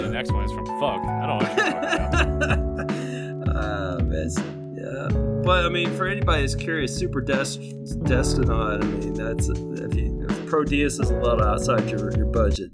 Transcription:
Already playing: A3 F#4 B4 C#5
0.13 muted upright bass stroke
0.29 G#1 B5, kick
0.66 A5, closed hi-hat
0.87 G#5, muted upright bass stroke
1.03 A1
1.08 F#5
1.41 E5, snare, clap, closed hi-hat
1.64 F#5
1.78 E5
1.98 C#2
2.11 D2 D3 C#4, kick, closed hi-hat
2.17 F#4 E5
2.50 kick
2.90 snare, clap, closed hi-hat
3.46 E2, kick
3.62 closed hi-hat
3.99 E2, kick
4.37 snare, clap, closed hi-hat
5.05 C#3 A3
5.10 A1 G#4, kick, closed hi-hat
5.15 C#5
5.46 kick
5.86 snare, clap, closed hi-hat
6.06 muted upright bass stroke
6.22 G#1, kick
6.58 closed hi-hat
6.80 muted upright bass stroke
6.96 A1
7.33 snare, clap, closed hi-hat
7.91 F#1
8.01 E3 D4
8.06 E1 F#4, kick, closed hi-hat, shaker
8.11 A4
8.28 shaker
8.43 kick, shaker
8.65 F#1
8.82 snare, clap, closed hi-hat, shaker
9.01 shaker
9.15 shaker
9.39 G#1, kick, shaker
9.55 closed hi-hat, shaker
9.77 shaker
9.92 F#1, kick, shaker
10.30 snare, clap, closed hi-hat, shaker
10.50 shaker
10.66 G#1, shaker
11.00 A1 A3 F#4, kick, closed hi-hat, shaker
11.06 B4 C#5
11.24 shaker
11.39 kick, shaker
11.61 B1
11.79 snare, clap, closed hi-hat, shaker
11.98 shaker
12.11 kick, shaker
12.35 C#2, shaker
12.51 closed hi-hat, shaker

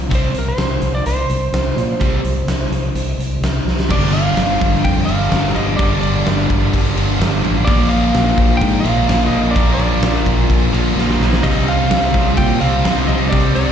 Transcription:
0.09 C2 C3 G3 C4, kick, closed hi-hat
0.15 C5
0.35 C2 A#4, closed hi-hat
0.48 C5
0.58 C2, snare, closed hi-hat
0.82 C2, closed hi-hat
0.95 D5
1.06 C2 C5, closed hi-hat
1.30 C2, closed hi-hat
1.53 C2, snare, closed hi-hat
1.76 A#2, closed hi-hat
2.01 C2 C3 G3 C4, kick, closed hi-hat
2.24 C2, closed hi-hat
2.47 C2, snare, closed hi-hat
2.71 C2, closed hi-hat
2.95 C2, closed hi-hat
3.18 C2, closed hi-hat
3.41 C2, snare, closed hi-hat
3.65 C2, snare
3.79 snare
3.89 G1 G2 D3 G3 A#3 D4 D5, kick, crash
4.13 F5, crash
4.37 G1, snare, crash
4.61 G1, kick, crash
4.74 snare
4.84 F2 G5, kick, crash
5.05 G1 D3 G3 F5, crash
5.11 G2
5.32 G1 G2 D3 G3, snare, crash
5.54 G1 G2 D3 G3 A#3 D4 D#5, crash
5.77 G1 G2 D3 G3 A#3 D4 D5, kick, crash
5.82 G3
6.01 G1 D5, crash
6.26 G1, snare, crash
6.50 G1, kick, crash
6.74 G1, kick, crash
6.96 G1 G2 D3 G3, crash
7.18 G1 G2 D3 G3, snare, crash
7.43 A1 G2 D3 G3 A#3 D4, crash
7.65 A#1 A#2 D3 F3 A#3 D4 D5, kick, crash
7.69 A#3
7.89 F5, crash
8.15 A#1, snare, crash
8.38 A#1, kick, crash
8.57 G5
8.61 G#2, kick, crash
8.80 A#3 F5
8.85 A#1 A#2 F3, crash
9.07 A#1 A#2 F3 A#3, snare, crash
9.27 D#5
9.31 A#1 A#2 D3 F3 A#3 D4, crash
9.51 A#2 D5
9.56 A#1 D3 F3 A#3 D4, kick, crash
9.74 D5
9.78 A#1, crash
10.02 A#1, snare, crash
10.26 A#1, kick, crash
10.49 A#1, kick, crash
10.72 A#1 A#2 F3 A#3, crash
10.95 A#1 A#2 F3, snare
10.99 A#3
11.10 snare
11.20 A#1 A#2 D3 F3 A#3 D4, snare
11.33 snare
11.41 C2 C3 G3 C4 D#4 D#5, kick, splash, crash
11.45 C4
11.68 F5, crash
11.91 C2, snare, crash
12.14 C2, kick, crash
12.26 snare
12.37 A#2 G5, kick, crash
12.60 C2 C3 G3 C4 F5, crash
12.85 C2 C3 G3 C4, snare, crash
13.07 C2 G3 C4 D#4 D#5, crash
13.11 C3
13.30 C2 C3 G3 D5, kick, crash
13.34 C4 D#4
13.55 C2 D5, crash

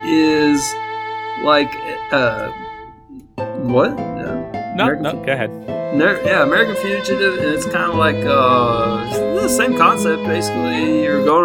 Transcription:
Already playing: A2 A3 C4 A4
3.38 A2 C5 A5
3.68 C4 B4 G5
3.97 E3 A4 F5
4.26 A3 G4 E5
4.54 A4 F5
4.83 C4
5.12 E3
5.39 A3
5.67 E3 A4 C5 E5
5.97 C4
6.25 E3 F4 D5
6.53 A3
7.11 C4
7.39 E3 E4 C5
7.66 A3
7.90 G#2 B4
7.95 E4
8.22 B3
8.50 E3 G#4
8.83 G#3
9.12 G#4 C5 E5
9.41 B3
9.69 E3 B4
9.97 G#3
10.25 G#2 G#4
10.54 B3
10.82 E3 C5
11.11 G#3

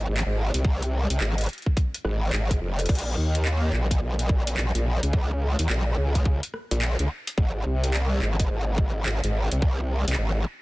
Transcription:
0.09 G#1
0.17 clap
0.26 G#1
0.54 C2, closed hi-hat
0.65 kick
0.82 closed hi-hat
1.10 C2, closed hi-hat
1.20 G#1, clap
1.38 closed hi-hat
1.41 closed hi-hat
1.44 closed hi-hat
1.46 closed hi-hat
1.49 closed hi-hat
1.53 closed hi-hat
1.58 closed hi-hat
1.62 closed hi-hat
1.66 kick
1.77 kick, closed hi-hat
1.94 closed hi-hat
2.05 G#1, cross-stick
2.33 G#1, clap
2.51 kick, closed hi-hat
2.61 F1
2.79 cross-stick, closed hi-hat
2.86 A#1, kick, closed hi-hat
2.89 closed hi-hat, crash
2.95 closed hi-hat
2.99 closed hi-hat
3.17 D#2
3.35 closed hi-hat
3.45 clap
3.73 A#1, clap
3.91 kick, closed hi-hat
4.01 A#1
4.19 closed hi-hat
4.29 kick
4.47 closed hi-hat
4.57 A#1, clap
4.75 A#1, closed hi-hat
5.03 C#2, closed hi-hat
5.13 kick
5.59 D#2, closed hi-hat
5.69 A#1, clap
5.97 C#2
6.15 kick, closed hi-hat
6.25 kick
6.43 closed hi-hat
6.54 cross-stick
6.71 A#1, closed hi-hat
6.82 clap
6.99 C#2, closed hi-hat
7.27 closed hi-hat
7.38 G#1, kick
7.66 C2
7.84 closed hi-hat
7.94 clap
8.22 G#1, clap
8.40 kick, closed hi-hat
8.50 G#1
8.78 kick
9.06 G#1, clap
9.24 G#1, closed hi-hat
9.52 C2, closed hi-hat
9.62 kick
10.08 C2, closed hi-hat
10.13 clap
10.18 G#1

